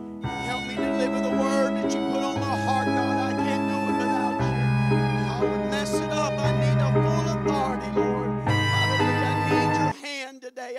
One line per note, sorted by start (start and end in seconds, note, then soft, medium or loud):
0.00 0.26 B2 soft
0.00 0.26 G#3 soft
0.00 0.23 B3 soft
0.00 0.26 E4 soft
0.23 0.76 C#2 medium
0.23 2.32 G#3 medium
0.23 0.78 F#5 medium
0.76 1.27 G#3 soft
0.76 1.27 C#4 soft
0.76 1.27 E4 soft
0.76 1.83 E5 medium
1.31 1.80 G#3 soft
1.31 1.80 C#4 soft
1.31 1.80 E4 medium
1.83 2.31 G#3 soft
1.83 2.31 C#4 soft
1.83 2.31 E4 soft
1.83 2.37 F#5 medium
2.35 2.85 G#2 medium
2.35 4.36 G#3 medium
2.35 3.39 G#5 medium
2.86 3.34 G#3 soft
2.86 3.34 C#4 soft
2.86 3.34 E4 medium
3.37 3.85 G#3 soft
3.37 3.85 C#4 soft
3.37 3.85 E4 soft
3.37 4.41 A5 medium
3.89 4.36 G#3 soft
3.89 4.36 C#4 soft
3.89 4.36 E4 medium
4.39 4.89 C2 medium
4.39 5.40 G#3 medium
4.39 5.41 G#5 medium
4.90 5.38 G#3 soft
4.90 5.38 D#4 soft
4.90 5.38 G#4 medium
5.41 8.43 G#3 medium
5.41 5.89 G#3 medium
5.41 5.89 D#4 medium
5.41 5.89 G#4 medium
5.41 7.93 D#5 medium
5.92 6.40 G#3 soft
5.92 6.40 D#4 medium
5.92 6.40 G#4 medium
6.43 6.93 C2 medium
6.95 7.42 G#3 medium
6.95 7.42 D#4 medium
6.95 7.43 G#4 medium
7.45 7.92 G#3 medium
7.45 7.93 D#4 medium
7.45 7.93 G#4 medium
7.96 8.43 G#3 medium
7.96 8.44 D#4 medium
7.96 8.44 G#4 medium
8.47 8.97 G#2 medium
8.47 9.92 D#3 medium
8.47 9.02 B5 loud
8.99 9.47 B3 medium
8.99 9.47 D#4 medium
8.99 9.48 G#4 medium
8.99 9.92 A5 loud
9.50 9.92 B3 medium
9.50 9.92 D#4 medium
9.50 9.92 G#4 medium